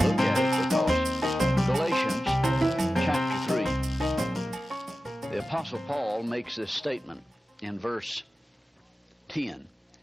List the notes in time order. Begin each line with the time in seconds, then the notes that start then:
Already playing: F3 F4 F5
0.00 G#2, high conga, low timbale, low agogo, short guiro, maracas
0.18 C3 C4 C5, low agogo, short guiro, maracas
0.35 C3 C4 C5, high conga, low agogo, long guiro, maracas
0.52 high conga, low agogo, maracas
0.70 D#3 D#4 D#5, high conga, low timbale, short guiro, maracas
0.87 D#2 C4 C5 C6, high conga, low agogo, short guiro, maracas
1.05 high conga, long guiro, maracas
1.22 D#3 D#4 D#5, high conga, low agogo
1.39 C2 C4 C5 C6, high conga, low timbale, short guiro, maracas
1.57 G3 G4 G5, high conga, short guiro, maracas
1.74 high conga, low agogo, long guiro, maracas
1.91 C4 C5 C6, high conga, low agogo
2.09 high conga, low timbale, short guiro, maracas
2.26 C2 G3 G4 G5, high conga, low agogo, short guiro, maracas
2.43 C3 C4 C5, high conga, low conga, high timbale, low agogo, long guiro, maracas
2.61 E2 E3 E4 E5, high conga, low conga, high timbale
2.78 F2, high conga, low agogo, short guiro, maracas
2.95 C3 C4 C5, high conga, low timbale, low agogo, short guiro, maracas
3.13 C3 C4 C5, low agogo, long guiro, maracas
3.31 high conga, low agogo
3.48 D#3 D#4 D#5, high conga, low timbale, short guiro, maracas
3.65 C2 C4 C5 C6, high conga, low agogo, short guiro, maracas
3.83 high conga, long guiro, maracas
4.00 D#3 D#4 D#5, high conga, low agogo
4.17 A#1 C4 C5 C6, high conga, low timbale, short guiro, maracas
4.35 A#3 A#4 A#5, high conga, short guiro, maracas
4.53 high conga, low agogo, long guiro, maracas
4.70 C#4 C#5 C#6, high conga, low agogo
4.87 high conga, low timbale, short guiro, maracas
5.05 A#2 A#3 A#4 A#5, high conga, low agogo, short guiro, maracas
5.22 C#3 C#4 C#5, high conga, low conga, low agogo, long guiro, maracas
5.39 A#2 F3 F4 F5, high conga, low conga, maracas
5.57 G#2, high conga, low timbale, low agogo, short guiro, maracas
5.75 C3 C4 C5, high conga, low agogo, short guiro, maracas
5.92 C3 C4 C5, low agogo, long guiro, maracas
6.09 high conga, low agogo, maracas
6.26 D#3 D#4 D#5, high conga, low timbale, short guiro, maracas
6.44 D#2 C4 C5 C6, high conga, low agogo, short guiro, maracas
6.62 high conga, long guiro, maracas
6.79 D#3 D#4 D#5, high conga, low agogo
6.96 C2 C4 C5 C6, high conga, low timbale, short guiro, maracas
7.13 G3 G4 G5, high conga, short guiro, maracas
7.30 high conga, low agogo, long guiro, maracas
7.48 C4 C5 C6, high conga, low agogo, maracas
7.65 high conga, low timbale, short guiro, maracas
7.83 C2 G3 G4 G5, high conga, high timbale, low agogo, short guiro, maracas
7.95 high timbale
8.00 C3 C4 C5, high conga, low conga, low agogo, long guiro, maracas
8.06 low timbale
8.18 E3 E4 E5, high conga, low conga, low timbale
8.29 low timbale
8.35 C2, high conga, low agogo, short guiro, maracas
8.41 low timbale
8.52 C3 C4 C5, high conga, low timbale, low agogo, short guiro, maracas
8.64 low timbale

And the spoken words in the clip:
look at it because Galatians chapter 3 the Apostle Paul makes this statement in verse 10.